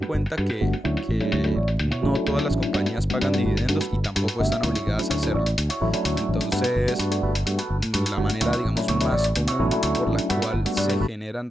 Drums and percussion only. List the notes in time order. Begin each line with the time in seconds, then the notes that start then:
0.02 closed hi-hat
0.26 closed hi-hat
0.38 closed hi-hat
0.50 closed hi-hat
0.73 closed hi-hat
0.85 closed hi-hat
0.97 closed hi-hat
1.21 closed hi-hat
1.32 closed hi-hat
1.44 closed hi-hat
1.68 closed hi-hat
1.79 closed hi-hat
1.92 closed hi-hat
2.15 closed hi-hat
2.27 closed hi-hat
2.39 closed hi-hat
2.63 closed hi-hat
2.74 closed hi-hat
2.86 closed hi-hat
3.10 closed hi-hat
3.21 closed hi-hat
3.34 closed hi-hat
3.57 closed hi-hat
3.69 closed hi-hat
3.81 closed hi-hat
4.04 closed hi-hat
4.16 closed hi-hat
4.28 closed hi-hat
4.52 closed hi-hat
4.63 closed hi-hat
4.75 closed hi-hat
4.99 closed hi-hat
5.11 closed hi-hat
5.23 closed hi-hat
5.46 closed hi-hat
5.58 closed hi-hat
5.70 closed hi-hat
5.94 closed hi-hat
6.05 closed hi-hat
6.17 closed hi-hat
6.41 closed hi-hat
6.52 closed hi-hat
6.64 closed hi-hat
6.88 closed hi-hat
6.99 closed hi-hat
7.12 closed hi-hat
7.35 closed hi-hat
7.47 closed hi-hat
7.59 closed hi-hat
7.82 closed hi-hat
7.94 closed hi-hat
8.06 closed hi-hat
8.30 closed hi-hat
8.41 closed hi-hat
8.53 closed hi-hat
8.77 closed hi-hat
8.88 closed hi-hat
9.01 closed hi-hat
9.24 closed hi-hat
9.36 closed hi-hat
9.48 closed hi-hat
9.71 closed hi-hat
9.83 closed hi-hat
9.95 closed hi-hat
10.19 closed hi-hat
10.30 closed hi-hat
10.42 closed hi-hat
10.66 closed hi-hat
10.77 closed hi-hat
10.90 closed hi-hat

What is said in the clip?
cuenta que, que no todas las compañías pagan dividendos y tampoco están obligadas a hacerlo. Entonces, la manera, digamos, más común por la cual se generan